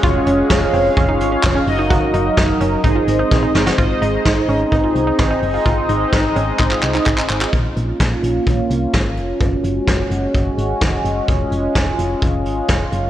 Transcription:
<<
  \new Staff \with { instrumentName = "Analog polysynth" } { \time 4/4 \key aes \mixolydian \tempo 4 = 128 <des' f' aes' des''>2.~ <des' f' aes' des''>8 <ees' ges' bes' ees''>8~ | <ees' ges' bes' ees''>2 <ees' aes' c'' ees''>2 | <ees' aes' c'' ees''>1~ | <ees' aes' c'' ees''>1 |
r1 | r1 | r1 | }
  \new Staff \with { instrumentName = "Synth arpeggio sound" } { \time 4/4 \key aes \mixolydian f'8 des'8 des'8 c'8 des'16 ees'8 des'8 des'8 ees'16 | ges'8 ees'8 ees'8 des'8 ees'16 f'8 ees'8 ees'8 ges'16 | f'8 ees'8 ees'8 des'8 ees'16 f'8 ees'8 ees'8 f'16 | f'8 ees'8 ees'8 des'8 ees'16 f'8 ees'8 ees'8 f'16 |
r1 | r1 | r1 | }
  \new Staff \with { instrumentName = "Analog synth pad" } { \time 4/4 \key aes \mixolydian << { f''2.~ f''8 <ges bes'>8~ | <ges bes'>2 ees'2 | ees'1~ | ees'1 |
f'1 | ges'1 | f'2.~ f'8 <ges bes'>8 | } \\ { <aes des'>2.~ <aes des'>8 ees'8~ | ees'2 <aes c'>2 | <aes c'>1~ | <aes c'>1 |
<bes des'>1 | <aes des'>1~ | <aes des'>2.~ <aes des'>8 ees'8 | } >> }
  \new Staff \with { instrumentName = "FM bass" } { \clef bass \time 4/4 \key aes \mixolydian f,,8 f,,8 f,,8 f,,8 f,,8 aes,,8 f,,8 ges,,8~ | ges,,8 ges,,8 ges,,8 ges,,8 aes,,8 aes,,8 bes,,8 ges,,8 | aes,,8 aes,,8 aes,,8 aes,,8 aes,,8 c,8 aes,,8 ges,,8 | aes,,8 aes,,8 aes,,8 aes,,8 aes,,8 c,8 aes,,8 aes,,8 |
bes,,8 bes,,8 bes,,8 bes,,8 bes,,8 c,8 aes,,8 f,,8 | ges,,8 ges,,8 ges,,8 ges,,8 ges,,8 aes,,8 f,,8 ges,,8 | f,,8 f,,8 f,,8 f,,8 f,,8 aes,,8 f,,8 ges,,8 | }
  \new DrumStaff \with { instrumentName = "Drums" } \drummode { \time 4/4 <hh bd>8 hh8 <hh bd sn>8 hho8 <hh bd>8 hh8 <hc hh bd sn>8 hho8 | <hh bd>8 hh8 <hh bd sn>8 hh8 <hh bd>8 hh8 <bd sn>8 sn16 sn16 | <hh bd>8 hh8 <hh bd sn>8 hho8 <hh bd>8 hh8 <hh bd sn>8 hho8 | <hh bd>8 hh8 <hh bd sn>8 hh8 <hc bd>16 hc16 hc16 hc16 <hc bd>16 hc16 hc16 hc16 |
<hh bd>8 hh8 <hh bd sn>8 hh8 <hh bd>8 hh8 <hh bd sn>8 hh8 | <hh bd>8 hh8 <hh bd sn>8 hh8 <hh bd>8 hh8 <hh bd sn>8 hh8 | <hh bd>8 hh8 <hh bd sn>8 hh8 <hh bd>8 hh8 <hh bd sn>8 hh8 | }
>>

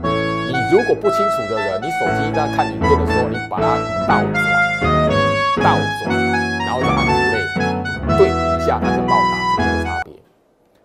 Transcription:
<<
  \new Staff \with { instrumentName = "Bandoneon" } { \time 4/4 \key a \major \tempo 4 = 119 cis''4 fis''8 gis''8 e''4 a''8 fis''8~ | fis''8 gis''8 a''8 b''8 a''8 fis''8 e''4 | fis''8 f''4 dis''8 cis''4 gis''4 | fis''8 gis''8 ais''8 cis'''32 d'''32 cis'''16 a''8 fis''8 gis''8 fis''8 |
e''4 e''8 gis''8 b''4 gis''8 fis''8 | }
  \new Staff \with { instrumentName = "Grand piano" } { \clef bass \time 4/4 \key a \major <a,, a, e a cis' a'>1 | <a,, a, e a cis' a'>4. <e,, e, e a cis' a'>8 <a,, a, e a d' a'>8 r8 <a,, a, e a d' a'>8 r32 f,,32 fis,,32 g,,32 | <gis,, gis, fis bis dis' gis'>4. <dis,, dis, fis bis dis' gis'>8 <gis,, gis, e b cis' gis'>8 r8 <gis,, gis, e b cis' gis'>8 r8 | <fis, e fis ais cis' fis'>4. <cis, cis e ais cis' fis'>8 <fis, d fis a b fis'>8 r8 <fis, d fis a b fis'>8 r32 cis,32 d,32 dis,32 |
<e, e gis b fis'>4. <b,, b, e gis b fis'>4. <e, e gis b fis'>8 r8 | }
>>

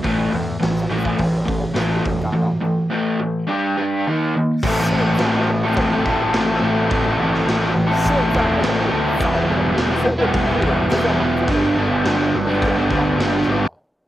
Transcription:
<<
  \new Staff \with { instrumentName = "Overdriven electric guitar" } { \time 4/4 \key a \minor \tempo 4 = 105 <a, e a>8 <a, e>8 <a, e>8 <a, e a>8 <a, e>8 <a, e>8 <a, e a>8 <a, e>8 | <a, e>8 <a, e>8 <a, e a>8 <a, e>8 <g d' g'>8 <g d' g'>8 <dis ais dis'>8 <dis ais>8 | <a, e a c' e' a'>16 <a c' e' a'>16 <a c' e' a'>8 <a, e a c' e' a'>16 <a c' e' a'>8 <a c' e' a'>8 <a c' e' a'>16 <a c' e' a'>8 <a, e a c' e' a'>16 <a c' e' a'>16 <a c' e' a'>8 | <a, e a c' e' a'>16 <a c' e' a'>16 <a c' e' a'>8 <a, e a c' e' a'>16 <a c' e' a'>8 <a c' e' a'>8 <a c' e' a'>16 <a c' e' a'>8 <a, e a c' e' a'>16 <a c' e' a'>16 <a c' e' a'>8 |
<e g b e'>16 <g b e'>16 <e g b e'>8 <e g b e'>16 <g b e'>8 <g b e'>8 <g b e'>16 <e g b e'>8 <e g b e'>16 <g b e'>16 <e g b e'>8 | <g, d g b d'>16 <g b d'>16 <d g b d'>8 <g, d g b d'>16 <g b d'>8 <g b d'>8 <g b d'>16 <d g b d'>8 <g, d g b d'>16 <g b d'>16 <d g b d'>8 | }
  \new Staff \with { instrumentName = "Picked electric bass" } { \clef bass \time 4/4 \key a \minor a,,8 e,8 a,,8 a,,8 a,,4 a,,8 f,,8 | r1 | a,,8 a,,8 a,,4 a,,8 a,,8 a,,8 a,,8 | a,,8 a,,8 a,,8 a,,8 a,,8 e,,8 a,,8 d,8 |
e,,8 e,,8 e,,4 e,,8 e,,8 e,,8 e,,8 | g,,8 g,,8 g,,8 g,,8 g,,8 d,8 g,,8 gis,,8 | }
  \new DrumStaff \with { instrumentName = "Drums" } \drummode { \time 4/4 <hho bd>8 hho8 <hho sn>8 hho16 bd16 <hho bd>8 <hho bd>8 <hho sn>8 <hho bd>8 | r4 r4 r4 r4 | <cymc bd>4 <cymc sn>4 <cymc bd>8 <bd sn>8 <cymc sn>4 | <cymc bd>8. sn16 <cymc sn>4 <cymc bd>8 <bd sn>8 <cymc sn>4 |
<cymc bd>4 <cymc sn>4 <cymc bd>8 bd8 <cymc sn>4 | <cymc bd>4 <cymc sn>4 <cymc bd>8 <bd sn>8 <cymc sn>4 | }
>>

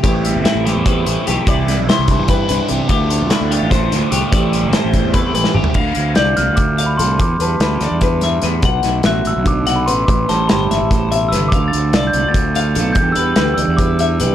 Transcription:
<<
  \new Staff \with { instrumentName = "Glockenspiel" } { \time 7/8 \key a \minor \tempo 4 = 146 r2. r8 | r2. r8 | r2. r8 | r2. r8 |
r4 g'''8 f'''8 d'''8. b''16 c'''8 | d'''8 a''8 b''2 r8 | r4 fis'''8 e'''8 d'''8. b''16 c'''8 | d'''8 a''8 b''2 e'''8 |
d'''8 a'''4 g'''8 a'''4. | g'''8 e'''4 e'''8 d'''4 r8 | }
  \new Staff \with { instrumentName = "Clean electric guitar" } { \time 7/8 \key a \minor g'4 e'8 g'8 b'4 g'8 | d''4 c''4 b'8 b'8 g'8 | g'4 e'8 g'8 c''4 g'8 | d''4 c''4 b'8 b'8 g'8 |
f''4 d''4 r8 f''8 a'8~ | a'8 b'8 b'8 d''8 b'8 e''8 b'8 | fis''4 e''4 r8 fis''8 b'8~ | b'8 c''8 c''8 e''8 c''8 e''8 b'8 |
f''4 d''4 r8 f''8 a'8~ | a'8 b'8 b'8 d''8 b'8 e''8 b'8 | }
  \new Staff \with { instrumentName = "Clean electric guitar" } { \time 7/8 \key a \minor << { <g g'>8 g8 a'4 g'4. | e'4 e'8 d'8 e'8 d'4 | e'8 c'8 e'8 e'8 e'8 r4 | g'8 g8 a'4 e'16 g'4~ g'16 |
r8 c'8 f'8 f'8 c'8 f'8 f'8 | r8 g8 e'16 g'16 d'2 | r8 a8 fis'8 d'2 | r8 g8 g'8 c'2 |
r8 c'8 f'8 f'8 c'8 f'8 f'8 | <e g d' g'>8 g8 g'8 d'8 g8 d'8 g'8 | } \\ { a,4. e4 e,4 | c4. e4 g,4 | d4. a4 a,4 | a,4. e4 e,4 |
d4. a4. a,8 | e,4. e8 f,8 g,8 a,8 | b,4. d8 d8 c8 b,8 | a,4. e8 a,8 b,8 c8 |
d4. a4. a,8 | e,4. e4. b,8 | } >> }
  \new Staff \with { instrumentName = "Overdriven electric guitar" } { \time 7/8 \key a \minor <a, e a c' e'>8 <a c' e'>8 <a, e a c' e'>8 <a c' e'>8 <e a c' e'>8 <a, e a c' e'>8 <e a c' e'>8 | <c e g c' e'>8 <g c' e'>8 <c e g c' e'>8 <g c' e'>8 <e g c' e'>8 <c e g c' e'>8 <e g c' e'>8 | <d a d' f'>8 <a d' f'>8 <d a d' f'>8 <a d' f'>8 <d a d' f'>8 <d a d' f'>8 <d a d' f'>8 | <a, e a c' e'>8 <a c' e'>8 <a, e a c' e'>8 <a c' e'>8 <e a c' e'>8 <a, e a c' e'>8 <e a c' e'>8 |
r2. r8 | r2. r8 | r2. r8 | r2. r8 |
r2. r8 | r2. r8 | }
  \new Staff \with { instrumentName = "Fingered electric bass" } { \clef bass \time 7/8 \key a \minor a,,8. g,,16 r16 a,,8 e,8. a,,16 r16 b,,16 r16 | c,8. b,,16 r16 c,8 g,8. c,16 r16 c,16 r16 | d,8. c,16 r16 d,8 a,,8. d,16 r16 c,16 r16 | a,,8. g,,16 r16 a,,8 e,8. a,,16 r16 g,,16 r16 |
d,8 d,8 c,8 c,16 d,4~ d,16 c,8 | e,8 e,8 d,8 d,16 e,4~ e,16 e,8 | b,,8 b,,8 a,,8 a,,16 b,,4~ b,,16 a,,8 | a,,8 a,,8 g,,8 g,,16 a,,4~ a,,16 g,,8 |
d,8 d,8 c,8 c,16 d,4~ d,16 b,,8 | e,8 e,8 d,8 d,16 e,4~ e,16 c,8 | }
  \new DrumStaff \with { instrumentName = "Drums" } \drummode { \time 7/8 <hh bd>8 hh8 <hh sn>8 <hh sn>8 <hh bd>8 hh8 hh8 | <hh bd>8 <hh sn>8 <hh sn>8 <hh bd>8 <hh bd>8 hh8 hh8 | <hh bd>8 hh8 <hh sn>8 hh8 <hh bd sn>8 <hh sn>8 hh8 | <hh bd>8 hh8 <hh sn>8 <hh bd>8 <hh bd>8 hh16 sn16 toml16 tomfh16 |
<cymc bd>8 hh8 <hh sn>8 <hh sn>8 <hh bd>8 hh8 hh8 | <hh bd>8 hh8 <hh sn>8 <hh sn>8 <hh bd sn>8 <hh sn>8 <hh sn>8 | <hh bd>8 <hh sn>8 <hh sn>8 hh8 <hh bd>8 <hh sn>8 hh8 | <hh bd>8 <hh sn>8 <hh sn>8 <hh sn>8 <hh bd sn>8 hh8 <hh sn>8 |
<hh bd>8 hh8 <hh sn>8 hh8 <hh bd>8 hh8 hh8 | <hh bd>8 hh8 <hh sn>8 hh8 <hh bd>8 hh8 hh8 | }
>>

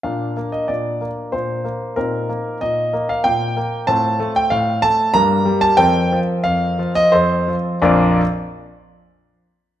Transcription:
<<
  \new Staff \with { instrumentName = "Grand piano" } { \time 3/4 \key bes \major \tempo 4 = 93 << { f''8. ees''16 d''4 c''4 | bes'4 ees''8. f''16 g''4 | a''8. g''16 f''8 a''8 bes''8. a''16 | g''4 f''8. ees''16 c''4 |
<bes,, f, f bes d' f' d''>8 r2 r8 | } \\ { <bes d'>2. | <c' ees'>2. | <c' f'>2 <bes bes'>4 | <c' bes'>2 <c' a'>4 |
r2. | } >> }
  \new Staff \with { instrumentName = "Grand piano" } { \clef bass \time 3/4 \key bes \major bes,8 bes8 bes,8 bes8 bes,8 bes8 | bes,8 bes8 bes,8 bes8 bes,8 bes8 | a,8 a8 a,8 a8 g,8 g8 | f,8 f8 f,8 f8 f,8 f8 |
r2. | }
>>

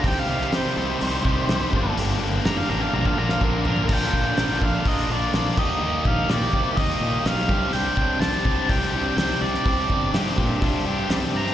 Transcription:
<<
  \new Staff \with { instrumentName = "Lead electric guitar" } { \time 4/4 \key c \minor \tempo 4 = 125 << { g''16 f''8. c''2. | r4 bes''16 f''16 bes''16 f''16 bes''16 f''16 bes''16 f''16 bes'4 | r1 | r1 |
r1 | r1 | } \\ { r1 | r2. r8 bes''8 | g''4. f''8 ees''8 d''4 ees''8~ | ees''8 f''8 d''4 ees''4 f''4 |
g''4 a''4 g''4 g''8 d''8~ | d''4 r2 r8 bes''8 | } >> }
  \new Staff \with { instrumentName = "Overdriven electric guitar" } { \time 4/4 \key c \minor r1 | r1 | r1 | r1 |
r1 | r4 <d' g'>8 <d' g'>8 <d' f'>8 g'8. r8. | }
  \new Staff \with { instrumentName = "Distorted electric guitar" } { \time 4/4 \key c \minor <c ees g c' g'>8 <c ees g c' g'>8 <c ees g c' g'>8 <c ees g c' g'>8 <c ees g c' g'>8 <c ees g c' g'>8 <c ees g c' g'>8 <g, d g bes d' g'>8 | <g, d g bes d' g'>8 <g, d g bes d' g'>8 <g, d g bes d' g'>8 <g, d g bes d' g'>8 <bes, d bes d' f'>8 <bes, d bes d' f'>8 <bes, d bes d' f'>8 <bes, d bes d' f'>8 | <bes, d bes d' f'>4 <d bes d' f'>4 <d bes d' f'>8 <bes d' f'>8 <bes, d bes d' f'>8 <ees bes ees' g'>8 | <ees bes ees' g'>4 <ees bes ees' g'>4 <ees bes ees' g'>8 <bes ees' g'>8 <ees bes ees' g'>8 <c g c' d' g'>8 |
<c g c' d' g'>4 <g c' d' g'>4 <g c' d' g'>8 <c' d' g'>8 <c g c' d' g'>8 <c' d' g'>8 | <c g c' d' g'>4 <g c' d' g'>4 <g c' d' g'>8 <c' d' g'>8 <c g c' d' g'>8 <c' d' g'>8 | }
  \new Staff \with { instrumentName = "Distorted electric guitar" } { \time 4/4 \key c \minor <c ees g c' g'>8 <c ees g c' g'>8 <c ees g c' g'>8 <c ees g c' g'>8 <c ees g c' g'>8 <c ees g c' g'>8 <c ees g c' g'>8 <g, d g bes d' g'>8 | <g, d g bes d' g'>8 <g, d g bes d' g'>8 <g, d g bes d' g'>8 <g, d g bes d' g'>8 <bes, d f bes d' bes'>8 <bes, d f bes d' bes'>8 <bes, d f bes d' bes'>8 <bes, d f bes d' bes'>8 | <bes, d f bes d' bes'>8 <f bes d' bes'>8 <bes, d f bes d' bes'>8 <f bes d' bes'>4 <f bes d' bes'>8 <f bes d' bes'>8 <ees g bes ees' g'>8 | <ees g bes ees' g'>8 <bes ees' g'>8 <ees g bes ees' g'>8 <bes ees' g'>4 <bes ees' g'>8 <g bes ees' g'>8 <c g c' d' g'>8 |
<c g c' d' g'>8 <c' d' g'>8 <c g c' d' g'>8 <c' d' g'>4 <c' d' g'>8 <g c' d' g'>4 | <c g c' d' g'>8 <c' d' g'>8 <c g c' d' g'>8 <c' d' g'>4 <c' d' g'>8 <g c' d' g'>4 | }
  \new Staff \with { instrumentName = "Fingered electric bass" } { \clef bass \time 4/4 \key c \minor c,8 c,8 c8 c,8 c,8 c,8 c,8 g,,8 | g,,8 g,,8 f,,8 a,,8 bes,,8 bes,,8 bes,,4 | bes,,8 bes,,8 bes,,8 bes,,8 bes,,8 bes,,8 bes,,8 ees,8 | ees,8 bes,,8 bes,8 c8 ees,8 bes,8 b,,8 c,8 |
c,8 c,8 c,8 c,8 c,8 c,8 c,8 c,8 | c,8 g,,8 g,8 bes,8 c,8 g,8 c,8 g,8 | }
  \new DrumStaff \with { instrumentName = "Drums" } \drummode { \time 4/4 <hho bd>8. sn16 <hho sn>4 hho8 bd8 <hho sn>8 bd8 | hho4 <hho sn>4 tommh16 bd8 sn16 bd8 tomfh16 tomfh16 | <cymc bd>8 bd8 <hho sn>8 bd8 <hho bd>16 sn8. <hho sn>8 <cymc bd>8 | r8 bd8 <hho sn>8 bd8 <hho bd>16 sn8. <hho sn>8 bd8 |
hho8 bd8 <hho sn>8 bd8 <hho bd>16 sn8. <hho sn>8. sn16 | <hho bd>8 bd8 <hho sn>8 bd8 <hho bd>4 <hho sn>8. sn16 | }
>>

